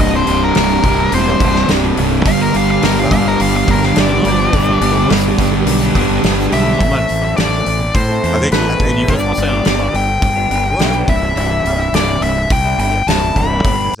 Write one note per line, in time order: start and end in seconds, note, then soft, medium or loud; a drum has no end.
0.00 0.22 C1 medium
0.00 0.41 C2 medium
0.00 0.25 G2 medium
0.00 0.13 C3 medium
0.00 0.13 G3 medium
0.00 0.12 D4 loud
0.00 0.13 D#5 medium
0.12 0.27 C3 medium
0.12 0.28 G3 medium
0.12 0.29 D4 medium
0.16 0.42 C5 medium
0.27 0.50 C1 medium
0.27 0.54 C2 medium
0.27 0.54 G2 medium
0.27 0.55 C3 medium
0.27 0.56 G3 medium
0.27 0.57 D4 medium
0.27 open hi-hat soft
0.44 1.12 A#4 medium
0.55 0.79 C1 loud
0.55 1.12 C2 loud
0.55 0.82 G2 loud
0.55 0.82 C3 loud
0.55 0.84 G3 loud
0.55 0.85 D4 loud
0.55 snare loud
0.55 open hi-hat medium
0.83 1.07 C1 medium
0.83 1.10 C2 medium
0.83 1.26 G2 medium
0.83 0.99 C3 medium
0.83 0.98 G3 medium
0.83 0.97 D4 medium
0.83 kick medium
0.83 open hi-hat medium
0.97 1.27 C3 soft
0.97 1.26 G3 medium
0.97 1.25 D4 medium
1.11 1.35 E1 loud
1.11 1.38 C2 loud
1.11 1.39 G2 loud
1.11 1.39 C3 loud
1.11 1.69 C5 loud
1.11 open hi-hat medium
1.25 1.39 C3 medium
1.25 1.41 G3 medium
1.25 1.42 D4 medium
1.39 1.63 C1 loud
1.39 1.67 C2 medium
1.39 1.67 G2 medium
1.39 1.55 C3 medium
1.39 1.55 G3 medium
1.39 1.53 D4 medium
1.39 kick medium
1.39 open hi-hat medium
1.54 1.68 C3 medium
1.54 1.69 G3 medium
1.54 1.70 D4 medium
1.54 snare soft
1.68 1.92 C1 medium
1.68 2.24 C2 medium
1.68 1.95 G2 medium
1.68 1.96 C3 medium
1.68 1.97 G3 medium
1.68 1.98 D4 loud
1.68 snare medium
1.68 open hi-hat medium
1.96 2.20 C1 medium
1.96 2.24 C2 medium
1.96 2.24 G2 medium
1.96 2.12 C3 medium
1.96 2.11 G3 medium
1.96 2.10 D4 medium
1.96 open hi-hat medium
2.10 2.25 C3 medium
2.10 2.26 G3 medium
2.10 2.27 D4 medium
2.25 2.49 G1 medium
2.25 2.82 G2 medium
2.25 2.69 D3 loud
2.25 2.41 G3 loud
2.25 2.41 B3 medium
2.25 2.40 D4 medium
2.25 2.39 G4 loud
2.25 2.41 F5 loud
2.25 kick loud
2.25 open hi-hat medium
2.39 2.53 G3 medium
2.39 2.54 B3 medium
2.39 2.55 D4 medium
2.39 2.56 G4 medium
2.39 2.55 A#4 medium
2.53 2.77 G1 medium
2.53 2.81 G2 medium
2.53 2.81 D3 medium
2.53 2.83 G3 medium
2.53 2.83 B3 medium
2.53 2.84 D4 medium
2.53 2.84 G4 medium
2.53 2.69 F5 medium
2.53 open hi-hat medium
2.71 2.84 F5 medium
2.82 3.06 G1 loud
2.82 3.95 G2 medium
2.82 3.40 D3 loud
2.82 3.10 G3 loud
2.82 3.11 B3 loud
2.82 3.11 D4 loud
2.82 3.13 G4 loud
2.82 2.97 A#4 loud
2.82 snare loud
2.82 open hi-hat medium
2.99 3.11 F5 medium
3.10 3.34 G1 medium
3.10 3.37 G2 medium
3.10 3.38 D3 loud
3.10 3.26 G3 medium
3.10 3.26 B3 medium
3.10 3.24 D4 medium
3.10 3.23 G4 medium
3.10 3.26 F5 medium
3.10 kick medium
3.10 open hi-hat medium
3.24 3.54 G3 medium
3.24 3.55 B3 medium
3.24 3.53 D4 medium
3.24 3.52 G4 medium
3.24 3.41 A#4 medium
3.39 3.63 G1 loud
3.39 3.66 G2 loud
3.39 3.66 D3 loud
3.39 3.66 G3 loud
3.39 3.54 F5 loud
3.39 open hi-hat medium
3.53 3.66 G3 medium
3.53 3.68 B3 medium
3.53 3.68 D4 medium
3.53 3.69 G4 medium
3.53 3.69 F5 loud
3.67 3.91 G1 loud
3.67 3.94 G2 loud
3.67 3.95 D3 medium
3.67 3.83 G3 medium
3.67 3.83 B3 medium
3.67 3.81 D4 loud
3.67 3.80 G4 medium
3.67 3.83 A#4 loud
3.67 kick medium
3.67 open hi-hat medium
3.82 3.95 G3 medium
3.82 3.96 B3 medium
3.82 3.96 D4 medium
3.82 3.97 G4 medium
3.82 4.00 F5 medium
3.82 snare soft
3.95 4.20 G1 medium
3.95 4.52 G2 medium
3.95 4.52 D3 loud
3.95 4.22 G3 medium
3.95 4.24 B3 medium
3.95 4.25 D4 loud
3.95 4.25 G4 loud
3.95 snare loud
3.95 open hi-hat medium
4.00 5.09 D5 loud
4.24 4.48 G1 medium
4.24 4.51 G2 medium
4.24 4.51 D3 loud
4.24 4.40 G3 medium
4.24 4.39 B3 medium
4.24 4.38 D4 medium
4.24 4.37 G4 medium
4.24 open hi-hat medium
4.38 4.53 G3 medium
4.38 4.53 B3 medium
4.38 4.54 D4 medium
4.38 4.54 G4 medium
4.53 4.76 G1 medium
4.53 4.96 G2 medium
4.53 4.96 D3 loud
4.53 4.69 G3 loud
4.53 4.68 B3 loud
4.53 4.67 D4 loud
4.53 4.66 G4 loud
4.53 kick loud
4.53 open hi-hat medium
4.67 4.80 G3 medium
4.67 4.81 B3 medium
4.67 4.82 D4 medium
4.67 4.83 G4 medium
4.81 5.04 G1 medium
4.81 5.09 G2 medium
4.81 5.09 D3 medium
4.81 5.09 G3 medium
4.81 5.10 B3 medium
4.81 5.10 D4 medium
4.81 5.11 G4 medium
4.81 open hi-hat medium
5.09 5.33 G1 loud
5.09 5.67 G2 loud
5.09 5.67 D3 loud
5.09 5.37 G3 loud
5.09 5.38 B3 loud
5.09 5.39 D4 loud
5.09 5.39 G4 loud
5.09 snare loud
5.09 open hi-hat medium
5.38 5.62 G1 medium
5.38 5.65 G2 medium
5.38 5.65 D3 medium
5.38 5.53 G3 medium
5.38 5.53 B3 medium
5.38 5.52 D4 medium
5.38 5.51 G4 medium
5.38 kick medium
5.38 open hi-hat medium
5.52 5.82 G3 medium
5.52 5.81 B3 medium
5.52 5.80 D4 medium
5.52 5.79 G4 medium
5.66 5.89 B1 medium
5.66 5.93 G2 loud
5.66 5.94 D3 loud
5.66 5.94 G3 loud
5.66 open hi-hat medium
5.80 5.93 G3 medium
5.80 5.94 B3 medium
5.80 5.95 D4 medium
5.80 5.96 G4 medium
5.94 6.18 G1 medium
5.94 6.22 G2 medium
5.94 6.22 D3 medium
5.94 6.10 G3 medium
5.94 6.09 B3 medium
5.94 6.08 D4 medium
5.94 6.07 G4 loud
5.94 kick medium
5.94 open hi-hat medium
6.08 6.22 G3 medium
6.08 6.23 B3 medium
6.08 6.23 D4 medium
6.08 6.24 G4 medium
6.22 6.47 G1 medium
6.22 6.78 G2 medium
6.22 6.79 D3 medium
6.22 6.50 G3 medium
6.22 6.51 B3 loud
6.22 6.52 D4 medium
6.22 6.53 G4 loud
6.22 snare loud
6.22 open hi-hat medium
6.51 6.75 B1 medium
6.51 6.79 G2 loud
6.51 6.79 D3 loud
6.51 6.67 G3 medium
6.51 6.66 B3 medium
6.51 6.65 D4 medium
6.51 6.64 G4 medium
6.51 7.36 E5 loud
6.51 open hi-hat medium
6.65 6.80 G3 medium
6.65 6.79 B3 medium
6.65 6.79 D4 medium
6.65 6.79 G4 medium
6.80 7.04 A1 medium
6.80 7.35 A2 medium
6.80 7.36 E3 medium
6.80 7.24 A3 medium
6.80 7.23 C4 medium
6.80 7.23 E4 medium
6.80 7.21 A4 medium
6.80 kick loud
6.80 open hi-hat medium
7.09 7.33 A1 medium
7.09 open hi-hat soft
7.23 7.37 A3 medium
7.23 7.37 C4 medium
7.23 7.38 E4 medium
7.23 7.38 A4 medium
7.37 7.61 A1 medium
7.37 7.80 A2 medium
7.37 7.80 E3 loud
7.37 7.53 A3 loud
7.37 7.52 C4 loud
7.37 7.51 E4 loud
7.37 7.50 A4 loud
7.37 7.96 D5 medium
7.37 snare loud
7.37 open hi-hat medium
7.51 7.80 A3 medium
7.51 7.80 C4 medium
7.51 7.79 E4 medium
7.51 7.79 A4 medium
7.66 7.89 A1 medium
7.66 open hi-hat medium
7.80 muted clean electric guitar stroke soft
7.95 8.18 A2 medium
7.95 8.48 C5 medium
7.95 kick loud
7.95 open hi-hat medium
8.09 8.22 A3 medium
8.09 8.23 C4 medium
8.09 8.23 E4 medium
8.09 8.24 A4 medium
8.23 8.46 E2 medium
8.23 8.37 A3 medium
8.23 8.37 C4 medium
8.23 8.37 E4 medium
8.23 8.36 A4 medium
8.23 open hi-hat soft
8.37 muted clean electric guitar stroke medium
8.51 8.75 A1 medium
8.51 9.07 A2 medium
8.51 9.07 E3 medium
8.51 8.78 A3 medium
8.51 8.79 C4 medium
8.51 8.80 E4 medium
8.51 8.81 A4 medium
8.51 9.11 B4 medium
8.51 snare medium
8.51 open hi-hat medium
8.79 9.03 A1 medium
8.79 8.95 A3 medium
8.79 8.94 C4 medium
8.79 8.94 E4 medium
8.79 8.93 A4 medium
8.79 kick medium
8.79 open hi-hat soft
8.94 9.08 A3 medium
8.94 9.08 C4 medium
8.94 9.07 E4 medium
8.94 9.07 A4 medium
9.08 9.32 G1 medium
9.08 9.63 G2 medium
9.08 9.64 D3 medium
9.08 9.53 G3 medium
9.08 9.51 B3 medium
9.08 9.50 D4 medium
9.08 9.50 G4 medium
9.08 9.97 D5 medium
9.08 kick loud
9.08 open hi-hat medium
9.37 9.60 G1 medium
9.37 open hi-hat soft
9.50 9.65 G3 medium
9.50 9.65 B3 medium
9.50 9.65 D4 medium
9.50 9.67 G4 medium
9.64 9.89 G1 medium
9.64 10.08 G2 loud
9.64 10.08 D3 loud
9.64 9.81 G3 medium
9.64 9.80 B3 loud
9.64 9.79 D4 medium
9.64 9.78 G4 loud
9.64 snare loud
9.64 open hi-hat medium
9.79 10.08 G3 medium
9.79 10.07 B3 medium
9.79 10.07 D4 medium
9.79 10.07 G4 medium
9.94 10.17 G1 medium
9.94 11.12 G5 medium
9.94 open hi-hat soft
10.08 muted clean electric guitar stroke soft
10.22 10.45 G1 medium
10.22 kick loud
10.22 open hi-hat medium
10.35 10.49 G3 medium
10.35 10.50 B3 medium
10.35 10.50 D4 medium
10.35 10.52 G4 medium
10.50 10.74 G1 medium
10.50 10.65 G3 medium
10.50 10.64 B3 medium
10.50 10.64 D4 medium
10.50 10.64 G4 medium
10.50 open hi-hat soft
10.65 muted clean electric guitar stroke medium
10.79 11.02 B1 medium
10.79 11.06 G2 medium
10.79 11.06 D3 medium
10.79 11.08 G3 medium
10.79 11.07 B3 medium
10.79 11.07 D4 loud
10.79 11.09 G4 loud
10.79 snare loud
10.79 open hi-hat medium
11.07 11.31 C1 medium
11.07 11.35 C2 medium
11.07 11.36 G2 medium
11.07 11.23 C3 medium
11.07 11.23 G3 medium
11.07 11.21 E4 medium
11.07 11.95 E5 medium
11.07 kick medium
11.07 open hi-hat soft
11.22 11.37 C3 medium
11.22 11.38 G3 medium
11.22 11.38 E4 medium
11.36 11.59 C1 medium
11.36 11.92 C2 medium
11.36 11.93 G2 medium
11.36 11.80 C3 loud
11.36 11.80 G3 loud
11.36 11.77 E4 loud
11.36 open hi-hat medium
11.65 11.88 C1 medium
11.65 open hi-hat soft
11.78 11.93 C3 medium
11.78 11.95 G3 medium
11.78 11.94 E4 medium
11.92 12.16 C1 medium
11.92 12.36 C2 medium
11.92 12.36 G2 medium
11.92 12.09 C3 medium
11.92 12.09 G3 medium
11.92 12.06 E4 loud
11.92 12.23 D5 loud
11.92 snare loud
11.92 open hi-hat medium
12.08 12.36 C3 medium
12.08 12.36 G3 medium
12.08 12.35 E4 medium
12.21 12.45 C1 medium
12.21 12.49 E5 medium
12.21 open hi-hat soft
12.36 muted clean electric guitar stroke soft
12.50 12.74 C2 medium
12.50 12.78 G5 loud
12.50 kick loud
12.50 open hi-hat medium
12.64 12.78 C3 medium
12.64 12.80 G3 medium
12.64 12.80 E4 medium
12.78 13.02 G1 medium
12.78 12.93 G2 medium
12.78 12.93 C3 medium
12.78 12.94 G3 medium
12.78 12.92 E4 medium
12.78 13.06 G5 medium
12.78 open hi-hat soft
12.94 muted clean electric guitar stroke medium
13.07 13.30 C1 medium
13.07 13.63 C2 medium
13.07 13.34 G2 medium
13.07 13.35 C3 loud
13.07 13.36 G3 loud
13.07 13.36 E4 loud
13.07 13.38 A5 loud
13.07 snare loud
13.07 open hi-hat medium
13.35 13.59 C1 medium
13.35 13.63 G2 medium
13.35 13.52 C3 medium
13.35 13.51 G3 medium
13.35 13.49 E4 medium
13.35 13.95 B5 loud
13.35 kick medium
13.35 open hi-hat soft
13.50 13.64 C3 medium
13.50 13.65 G3 medium
13.50 13.63 E4 medium
13.64 13.88 G1 medium
13.64 13.95 G2 medium
13.64 13.95 D3 loud
13.64 13.95 G3 medium
13.64 13.95 B3 medium
13.64 13.95 D4 loud
13.64 13.95 G4 loud
13.64 kick loud
13.64 open hi-hat medium